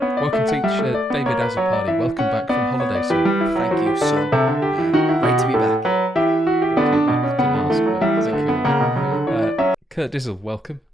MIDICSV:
0, 0, Header, 1, 2, 480
1, 0, Start_track
1, 0, Key_signature, 1, "minor"
1, 0, Tempo, 614125
1, 979, Time_signature, 3, 2, 24, 8
1, 5294, Tempo, 625652
1, 7574, End_track
2, 0, Start_track
2, 0, Title_t, "Grand piano"
2, 0, Program_c, 0, 0
2, 15, Note_on_c, 0, 73, 55
2, 16, Note_on_c, 0, 59, 70
2, 131, Note_off_c, 0, 73, 0
2, 133, Note_on_c, 0, 74, 67
2, 165, Note_off_c, 0, 59, 0
2, 251, Note_off_c, 0, 74, 0
2, 256, Note_on_c, 0, 57, 83
2, 259, Note_on_c, 0, 76, 66
2, 374, Note_off_c, 0, 76, 0
2, 376, Note_on_c, 0, 78, 64
2, 405, Note_off_c, 0, 57, 0
2, 492, Note_off_c, 0, 78, 0
2, 497, Note_on_c, 0, 55, 76
2, 498, Note_on_c, 0, 76, 67
2, 613, Note_off_c, 0, 55, 0
2, 616, Note_on_c, 0, 57, 65
2, 647, Note_off_c, 0, 76, 0
2, 738, Note_on_c, 0, 74, 71
2, 766, Note_off_c, 0, 57, 0
2, 861, Note_on_c, 0, 59, 69
2, 888, Note_off_c, 0, 74, 0
2, 977, Note_off_c, 0, 59, 0
2, 984, Note_on_c, 0, 58, 81
2, 985, Note_on_c, 0, 73, 69
2, 1100, Note_off_c, 0, 73, 0
2, 1106, Note_on_c, 0, 71, 69
2, 1133, Note_off_c, 0, 58, 0
2, 1221, Note_off_c, 0, 71, 0
2, 1226, Note_on_c, 0, 73, 62
2, 1227, Note_on_c, 0, 54, 81
2, 1341, Note_off_c, 0, 73, 0
2, 1351, Note_on_c, 0, 74, 67
2, 1376, Note_off_c, 0, 54, 0
2, 1464, Note_off_c, 0, 74, 0
2, 1466, Note_on_c, 0, 76, 62
2, 1468, Note_on_c, 0, 52, 74
2, 1615, Note_off_c, 0, 76, 0
2, 1616, Note_off_c, 0, 52, 0
2, 1708, Note_on_c, 0, 61, 82
2, 1709, Note_on_c, 0, 78, 73
2, 1856, Note_off_c, 0, 61, 0
2, 1856, Note_off_c, 0, 78, 0
2, 1948, Note_on_c, 0, 74, 73
2, 1949, Note_on_c, 0, 59, 83
2, 2094, Note_off_c, 0, 74, 0
2, 2186, Note_on_c, 0, 73, 69
2, 2299, Note_off_c, 0, 73, 0
2, 2307, Note_on_c, 0, 74, 72
2, 2407, Note_off_c, 0, 59, 0
2, 2418, Note_off_c, 0, 74, 0
2, 2423, Note_on_c, 0, 52, 84
2, 2423, Note_on_c, 0, 67, 78
2, 2425, Note_on_c, 0, 71, 75
2, 2535, Note_off_c, 0, 52, 0
2, 2542, Note_on_c, 0, 55, 86
2, 2568, Note_off_c, 0, 67, 0
2, 2662, Note_on_c, 0, 64, 72
2, 2687, Note_off_c, 0, 55, 0
2, 2778, Note_on_c, 0, 54, 76
2, 2807, Note_off_c, 0, 64, 0
2, 2882, Note_off_c, 0, 71, 0
2, 2892, Note_off_c, 0, 54, 0
2, 2899, Note_on_c, 0, 66, 68
2, 2899, Note_on_c, 0, 72, 59
2, 2900, Note_on_c, 0, 52, 79
2, 3012, Note_off_c, 0, 66, 0
2, 3020, Note_on_c, 0, 67, 72
2, 3045, Note_off_c, 0, 72, 0
2, 3046, Note_off_c, 0, 52, 0
2, 3132, Note_off_c, 0, 67, 0
2, 3136, Note_on_c, 0, 74, 69
2, 3137, Note_on_c, 0, 50, 81
2, 3138, Note_on_c, 0, 69, 70
2, 3251, Note_off_c, 0, 69, 0
2, 3257, Note_on_c, 0, 71, 65
2, 3283, Note_off_c, 0, 74, 0
2, 3284, Note_off_c, 0, 50, 0
2, 3371, Note_off_c, 0, 71, 0
2, 3378, Note_on_c, 0, 76, 69
2, 3379, Note_on_c, 0, 48, 91
2, 3380, Note_on_c, 0, 69, 71
2, 3492, Note_off_c, 0, 48, 0
2, 3498, Note_on_c, 0, 50, 73
2, 3526, Note_off_c, 0, 69, 0
2, 3612, Note_on_c, 0, 67, 72
2, 3645, Note_off_c, 0, 50, 0
2, 3737, Note_on_c, 0, 52, 84
2, 3761, Note_off_c, 0, 67, 0
2, 3841, Note_off_c, 0, 76, 0
2, 3851, Note_off_c, 0, 52, 0
2, 3856, Note_on_c, 0, 51, 93
2, 3858, Note_on_c, 0, 66, 83
2, 3858, Note_on_c, 0, 78, 78
2, 3971, Note_off_c, 0, 66, 0
2, 3976, Note_on_c, 0, 64, 70
2, 4004, Note_off_c, 0, 51, 0
2, 4086, Note_on_c, 0, 47, 87
2, 4088, Note_on_c, 0, 66, 73
2, 4090, Note_off_c, 0, 64, 0
2, 4206, Note_off_c, 0, 66, 0
2, 4209, Note_on_c, 0, 67, 66
2, 4236, Note_off_c, 0, 47, 0
2, 4326, Note_off_c, 0, 67, 0
2, 4329, Note_on_c, 0, 45, 78
2, 4329, Note_on_c, 0, 69, 72
2, 4478, Note_off_c, 0, 69, 0
2, 4479, Note_off_c, 0, 45, 0
2, 4570, Note_on_c, 0, 54, 94
2, 4571, Note_on_c, 0, 71, 76
2, 4720, Note_off_c, 0, 54, 0
2, 4721, Note_off_c, 0, 71, 0
2, 4786, Note_off_c, 0, 78, 0
2, 4811, Note_on_c, 0, 52, 84
2, 4811, Note_on_c, 0, 67, 74
2, 4813, Note_on_c, 0, 76, 76
2, 4960, Note_off_c, 0, 67, 0
2, 5054, Note_on_c, 0, 66, 74
2, 5170, Note_off_c, 0, 66, 0
2, 5172, Note_on_c, 0, 67, 72
2, 5278, Note_off_c, 0, 52, 0
2, 5278, Note_off_c, 0, 76, 0
2, 5289, Note_off_c, 0, 67, 0
2, 5290, Note_on_c, 0, 50, 75
2, 5291, Note_on_c, 0, 59, 83
2, 5291, Note_on_c, 0, 74, 73
2, 5406, Note_off_c, 0, 59, 0
2, 5412, Note_on_c, 0, 62, 83
2, 5438, Note_off_c, 0, 50, 0
2, 5527, Note_on_c, 0, 47, 73
2, 5558, Note_off_c, 0, 62, 0
2, 5646, Note_on_c, 0, 61, 69
2, 5675, Note_off_c, 0, 47, 0
2, 5752, Note_off_c, 0, 74, 0
2, 5763, Note_off_c, 0, 61, 0
2, 5764, Note_on_c, 0, 49, 58
2, 5764, Note_on_c, 0, 59, 75
2, 5765, Note_on_c, 0, 78, 64
2, 5882, Note_off_c, 0, 49, 0
2, 5885, Note_on_c, 0, 50, 67
2, 5914, Note_off_c, 0, 59, 0
2, 6003, Note_off_c, 0, 50, 0
2, 6004, Note_on_c, 0, 52, 76
2, 6004, Note_on_c, 0, 57, 83
2, 6123, Note_off_c, 0, 52, 0
2, 6128, Note_on_c, 0, 54, 66
2, 6155, Note_off_c, 0, 57, 0
2, 6234, Note_off_c, 0, 78, 0
2, 6245, Note_off_c, 0, 54, 0
2, 6246, Note_on_c, 0, 52, 73
2, 6246, Note_on_c, 0, 55, 80
2, 6246, Note_on_c, 0, 76, 71
2, 6364, Note_off_c, 0, 55, 0
2, 6367, Note_on_c, 0, 57, 62
2, 6396, Note_off_c, 0, 52, 0
2, 6487, Note_on_c, 0, 50, 68
2, 6517, Note_off_c, 0, 57, 0
2, 6607, Note_on_c, 0, 59, 78
2, 6637, Note_off_c, 0, 50, 0
2, 6713, Note_off_c, 0, 76, 0
2, 6725, Note_off_c, 0, 59, 0
2, 6731, Note_on_c, 0, 58, 88
2, 6731, Note_on_c, 0, 78, 72
2, 6732, Note_on_c, 0, 49, 71
2, 6847, Note_off_c, 0, 49, 0
2, 6852, Note_on_c, 0, 47, 68
2, 6879, Note_off_c, 0, 58, 0
2, 6967, Note_off_c, 0, 47, 0
2, 6969, Note_on_c, 0, 54, 72
2, 6972, Note_on_c, 0, 49, 64
2, 7087, Note_off_c, 0, 49, 0
2, 7092, Note_on_c, 0, 50, 60
2, 7119, Note_off_c, 0, 54, 0
2, 7197, Note_off_c, 0, 78, 0
2, 7207, Note_off_c, 0, 50, 0
2, 7210, Note_on_c, 0, 73, 57
2, 7211, Note_on_c, 0, 52, 70
2, 7327, Note_off_c, 0, 73, 0
2, 7328, Note_on_c, 0, 74, 66
2, 7360, Note_off_c, 0, 52, 0
2, 7446, Note_off_c, 0, 74, 0
2, 7449, Note_on_c, 0, 54, 68
2, 7451, Note_on_c, 0, 61, 84
2, 7451, Note_on_c, 0, 76, 69
2, 7569, Note_off_c, 0, 76, 0
2, 7574, Note_off_c, 0, 54, 0
2, 7574, Note_off_c, 0, 61, 0
2, 7574, End_track
0, 0, End_of_file